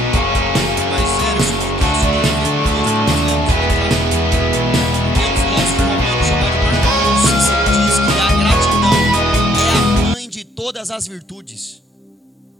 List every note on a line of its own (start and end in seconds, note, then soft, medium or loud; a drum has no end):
0.00 0.12 B2 medium
0.00 0.13 D#3 medium
0.00 0.14 F#3 medium
0.00 0.14 G#3 medium
0.00 0.13 B3 medium
0.00 0.14 D#4 medium
0.00 0.15 F#4 medium
0.00 0.16 F#4 medium
0.12 0.50 F#1 loud
0.12 1.79 F#2 medium
0.12 1.80 C#3 medium
0.12 0.35 F#3 medium
0.12 0.35 A#3 medium
0.12 0.34 C#4 medium
0.12 0.32 G#4 medium
0.12 kick loud
0.12 closed hi-hat medium
0.16 1.81 F#4 medium
0.34 0.55 A#3 soft
0.34 0.56 C#4 medium
0.34 0.55 G#4 medium
0.34 kick medium
0.34 closed hi-hat medium
0.55 0.74 F#1 medium
0.55 0.96 F#3 medium
0.55 0.96 A#3 medium
0.55 0.96 C#4 medium
0.55 0.97 G#4 medium
0.55 snare loud
0.55 closed hi-hat medium
0.55 tambourine loud
0.77 0.95 F#2 medium
0.77 closed hi-hat medium
0.96 1.16 F#1 medium
0.96 1.36 F#3 medium
0.96 1.38 A#3 medium
0.96 1.38 C#4 medium
0.96 1.39 G#4 medium
0.96 kick medium
0.96 closed hi-hat medium
1.19 1.38 C#2 medium
1.19 closed hi-hat medium
1.38 1.76 F#1 medium
1.38 1.80 F#3 medium
1.38 1.81 A#3 medium
1.38 1.81 C#4 medium
1.38 1.81 G#4 medium
1.38 snare loud
1.38 closed hi-hat medium
1.38 tambourine loud
1.50 snare soft
1.60 closed hi-hat medium
1.80 2.18 D2 loud
1.80 2.02 D3 medium
1.80 3.47 F#3 loud
1.80 2.02 A3 medium
1.80 2.02 D4 medium
1.80 2.01 F#4 medium
1.80 kick loud
1.80 closed hi-hat medium
2.02 2.21 A3 soft
2.02 2.22 D4 soft
2.02 2.23 F#4 medium
2.02 kick medium
2.02 closed hi-hat medium
2.22 2.42 D2 medium
2.22 2.63 D3 medium
2.22 2.64 A3 medium
2.22 2.64 D4 medium
2.22 2.65 F#4 medium
2.22 snare loud
2.22 closed hi-hat medium
2.22 tambourine loud
2.45 2.63 D3 medium
2.45 closed hi-hat medium
2.64 2.83 D2 medium
2.64 3.05 D3 medium
2.64 3.06 A3 medium
2.64 3.07 D4 medium
2.64 3.07 F#4 loud
2.64 kick medium
2.64 closed hi-hat medium
2.85 3.04 A2 medium
2.85 closed hi-hat medium
3.06 3.43 D#2 medium
3.06 3.28 D3 medium
3.06 3.28 A3 medium
3.06 3.27 D4 medium
3.06 3.26 F#4 medium
3.06 snare loud
3.06 closed hi-hat medium
3.06 tambourine loud
3.18 snare soft
3.27 3.49 A3 soft
3.27 3.49 D4 soft
3.27 3.48 F#4 medium
3.27 closed hi-hat medium
3.49 3.85 E1 medium
3.49 3.69 E2 medium
3.49 3.70 B2 medium
3.49 3.70 E3 medium
3.49 3.70 G#3 medium
3.49 3.68 B3 medium
3.49 5.15 E4 loud
3.49 3.68 G#4 medium
3.49 kick loud
3.49 closed hi-hat medium
3.69 3.88 E3 soft
3.69 3.89 G#3 medium
3.69 3.90 B3 medium
3.69 3.90 G#4 medium
3.69 kick medium
3.69 closed hi-hat medium
3.89 4.09 E1 medium
3.89 4.31 E3 medium
3.89 4.32 G#3 medium
3.89 4.32 B3 medium
3.89 4.32 G#4 medium
3.89 snare loud
3.89 closed hi-hat medium
3.89 tambourine loud
4.11 4.30 E2 medium
4.11 closed hi-hat medium
4.31 4.50 E1 medium
4.31 4.73 E2 medium
4.31 4.74 B2 medium
4.31 4.72 E3 medium
4.31 4.74 G#3 medium
4.31 4.74 B3 loud
4.31 4.75 G#4 medium
4.31 kick medium
4.31 closed hi-hat medium
4.53 4.71 B1 medium
4.53 closed hi-hat medium
4.73 5.10 E1 medium
4.73 5.14 E3 medium
4.73 5.15 G#3 medium
4.73 5.15 B3 medium
4.73 5.16 G#4 medium
4.73 snare loud
4.73 closed hi-hat medium
4.73 tambourine loud
4.94 closed hi-hat medium
5.15 5.52 F#1 medium
5.15 5.97 F#2 medium
5.15 5.98 C#3 medium
5.15 5.36 F#3 medium
5.15 5.36 A#3 medium
5.15 5.36 C#4 medium
5.15 5.99 F#4 loud
5.15 5.34 G#4 medium
5.15 kick loud
5.15 closed hi-hat medium
5.36 5.56 A#3 soft
5.36 5.57 C#4 soft
5.36 5.57 G#4 medium
5.36 kick medium
5.36 closed hi-hat medium
5.56 5.76 F#1 medium
5.56 5.78 F#3 medium
5.56 5.77 A#3 medium
5.56 5.76 C#4 medium
5.56 5.75 G#4 medium
5.56 snare loud
5.56 closed hi-hat medium
5.56 tambourine loud
5.76 5.97 F#2 medium
5.76 5.98 A#3 soft
5.76 5.99 C#4 medium
5.76 5.98 G#4 medium
5.76 kick medium
5.76 closed hi-hat medium
5.98 6.18 B1 medium
5.98 6.40 B2 medium
5.98 6.39 D#3 medium
5.98 6.40 F#3 medium
5.98 6.39 G#3 medium
5.98 6.39 B3 medium
5.98 6.41 D#4 medium
5.98 6.41 F#4 medium
5.98 kick medium
6.20 6.39 D#2 medium
6.20 kick medium
6.31 kick medium
6.39 6.83 E1 medium
6.39 6.81 E2 medium
6.39 6.82 B2 medium
6.39 6.61 E3 medium
6.39 6.61 G#3 medium
6.39 6.60 B3 medium
6.39 6.59 E4 medium
6.39 kick medium
6.44 6.83 G#4 loud
6.60 6.81 E3 soft
6.60 6.81 G#3 soft
6.60 6.82 B3 soft
6.60 6.82 E4 soft
6.60 kick medium
6.72 snare medium
6.81 7.02 C#2 loud
6.81 7.03 C#3 medium
6.81 7.03 F3 medium
6.81 7.02 G#3 medium
6.81 7.01 C#4 medium
6.81 7.00 F4 medium
6.81 kick loud
6.81 crash loud
6.85 7.27 C#5 medium
7.01 7.22 C#2 medium
7.01 7.23 C#3 medium
7.01 7.22 G#3 soft
7.01 7.22 C#4 soft
7.01 7.22 F4 soft
7.01 snare soft
7.01 closed hi-hat medium
7.22 7.43 C#2 medium
7.22 7.65 C#3 medium
7.22 7.63 F3 medium
7.22 7.65 G#3 medium
7.22 7.65 C#4 medium
7.22 7.65 F4 medium
7.22 snare loud
7.22 closed hi-hat loud
7.22 tambourine loud
7.26 7.67 F5 medium
7.44 7.64 C#2 medium
7.44 7.65 C#3 medium
7.44 8.49 F3 medium
7.44 7.65 G#3 medium
7.44 7.65 C#4 medium
7.44 8.48 F4 medium
7.44 closed hi-hat medium
7.64 7.86 C#2 medium
7.64 7.85 C#3 medium
7.64 7.86 F3 medium
7.64 7.87 G#3 medium
7.64 7.85 C#4 medium
7.64 7.84 F4 medium
7.64 kick medium
7.64 closed hi-hat medium
7.68 8.10 F5 medium
7.85 8.06 C#2 medium
7.85 8.06 C#3 medium
7.85 8.07 G#3 soft
7.85 8.06 C#4 soft
7.85 8.07 F4 medium
7.85 closed hi-hat medium
8.07 8.27 C#2 medium
8.07 8.28 C#3 medium
8.07 8.29 F3 medium
8.07 8.29 G#3 medium
8.07 8.27 C#4 medium
8.07 8.27 F4 medium
8.07 8.52 D#5 medium
8.07 snare loud
8.07 closed hi-hat medium
8.07 tambourine loud
8.28 8.48 D#2 medium
8.28 8.47 C#3 medium
8.28 8.48 G#3 medium
8.28 8.49 C#4 soft
8.28 8.49 F4 soft
8.28 kick medium
8.28 closed hi-hat medium
8.48 8.69 E1 medium
8.48 8.70 E2 medium
8.48 8.70 B2 medium
8.48 8.70 E3 medium
8.48 8.70 G#3 medium
8.48 8.69 B3 medium
8.48 8.68 E4 medium
8.48 9.11 G#4 medium
8.48 8.80 C#5 medium
8.48 kick loud
8.48 closed hi-hat medium
8.70 8.90 E1 medium
8.70 8.90 E3 soft
8.70 8.91 G#3 soft
8.70 8.91 B3 medium
8.70 8.91 E4 medium
8.70 closed hi-hat medium
8.82 9.14 B4 loud
8.91 9.11 E1 medium
8.91 9.33 E2 medium
8.91 9.33 B2 medium
8.91 9.32 E3 medium
8.91 9.32 G#3 medium
8.91 9.33 B3 medium
8.91 9.33 E4 medium
8.91 snare loud
8.91 closed hi-hat medium
8.91 tambourine loud
9.12 9.32 E1 medium
9.12 10.14 E2 medium
9.12 10.14 B2 medium
9.12 9.32 E3 medium
9.12 9.32 G#3 medium
9.12 9.33 B3 medium
9.12 10.14 G#4 medium
9.12 9.93 D#5 loud
9.12 closed hi-hat medium
9.33 9.53 B1 medium
9.33 9.54 E3 medium
9.33 9.53 G#3 medium
9.33 9.53 B3 medium
9.33 9.52 E4 medium
9.33 kick medium
9.33 closed hi-hat medium
9.53 9.73 E1 medium
9.53 9.73 E3 soft
9.53 9.74 G#3 soft
9.53 9.74 B3 medium
9.53 9.74 E4 soft
9.53 closed hi-hat medium
9.73 9.95 E1 medium
9.73 9.95 E2 medium
9.73 9.96 B2 medium
9.73 9.95 E3 medium
9.73 9.95 G#3 medium
9.73 9.93 B3 medium
9.73 9.92 E4 medium
9.73 snare loud
9.73 closed hi-hat medium
9.73 tambourine loud
9.94 10.14 E1 loud
9.94 10.14 E3 medium
9.94 10.14 G#3 soft
9.94 10.14 B3 medium
9.94 10.14 E4 medium
9.94 kick medium
9.94 closed hi-hat medium